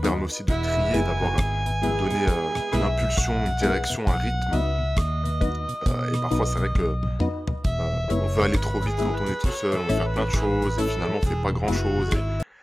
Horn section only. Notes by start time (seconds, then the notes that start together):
0.49 E3 G#3 B3 E4
1.20 F#3 B3 D#4 F#4
1.38 G#3 B3 E4 G#4
1.82 G#3 B3 E4 G#4
2.71 G#3 B3 E4 G#4